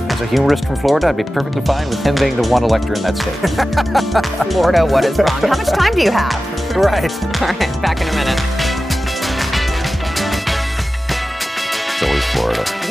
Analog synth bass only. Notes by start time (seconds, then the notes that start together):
0.37 F2
0.50 F2
0.76 C2
1.01 C2
1.79 D2
2.05 D2
2.44 D2
2.57 D2
2.82 D2
3.08 D2
3.47 D2
3.60 D2
3.86 D2
4.12 D2
4.50 D2
4.63 D2
4.89 D2
5.15 D2
5.54 D2
5.67 D2
5.93 D2
6.19 D2
6.57 D2
6.70 D2
6.96 D2
7.22 D2
7.61 D2
7.74 D2
8.00 C2
8.26 C2
8.64 C2
8.77 C2
9.03 C2
9.29 C2
9.68 G1
9.81 C2
10.06 D2
10.32 D2